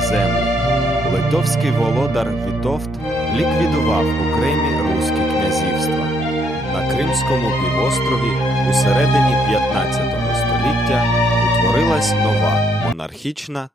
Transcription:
Already playing: A#1 D5 F5
0.11 A#2
0.61 C3
1.12 D3
2.07 A#2
3.01 D#2 D#3 C5 G5
3.48 G#5
3.73 C6
3.97 A#4 A#5
4.44 G4
4.89 C5 G5
5.79 A#4
6.21 F5
6.43 G#5
6.63 C2 C3 C5 G5
7.08 A#5
7.51 D#5 C6
7.95 A#4
8.39 C5 G#5
8.82 D#5
9.26 C5
9.71 D#5 G5
10.15 A#1 A#2 D5 G5
10.59 G#5
11.03 A#5
11.91 G#1 G#2 C5 G5
12.37 D#5
12.83 A#1 A#2 D5 F5

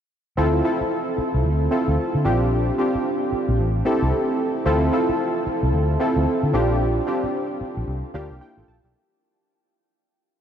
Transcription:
0.37 D2 C4 E4 F4 A4
0.64 C4 E4 F4 A4
0.81 muted fingered electric bass stroke
1.18 muted fingered electric bass stroke
1.34 C2
1.45 D2
1.71 C4 E4 F4 A4
1.88 D2
2.15 D3
2.24 A#1 C4 D4 F4 G4
2.78 C4 D4 F4 G4
2.95 muted fingered electric bass stroke
3.32 muted fingered electric bass stroke
3.48 A#1
3.59 A1
3.85 C4 E4 G4 A4
4.02 C2
4.66 D2 C4 E4 F4 A4
4.92 C4 E4 F4 A4
5.09 muted fingered electric bass stroke
5.47 muted fingered electric bass stroke
5.63 C2
5.73 D2
6.00 C4 E4 F4 A4
6.16 D2
6.43 D3
6.53 A#1 C4 D4 F4 G4
7.07 C4 D4 F4 G4
7.24 muted fingered electric bass stroke
7.61 muted fingered electric bass stroke
7.77 A#1
7.87 C2
8.14 D2 A#3 D4 F4 G4 F5
8.30 C2
8.41 E4 G4 G5
8.57 A1 F4 A4
8.68 A#1 A5
8.84 B1 E4 G4

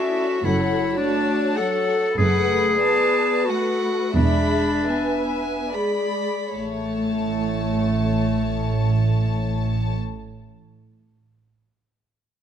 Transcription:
Already playing: A2 C#4 E4 F#4 A4 D5 E5
0.43 F#1 F#2 F#3 E4 A4 C#5 F#5
0.98 A3 D4 F#4 D5 A5
1.57 F#3 A4 F#5
2.18 F#1 F#2 A3 G#4 A4 B4 F#5
2.81 B3 B4 D5 A5
3.45 A3 F#4 A4 B4 F#5
4.14 E1 E2 G#3 D4 G#4 D5 E5 B5
4.88 B3 B4 E5 G#5
5.71 G#3 G#4 D5 B5
6.54 A1 A2 A3 C#5 A5

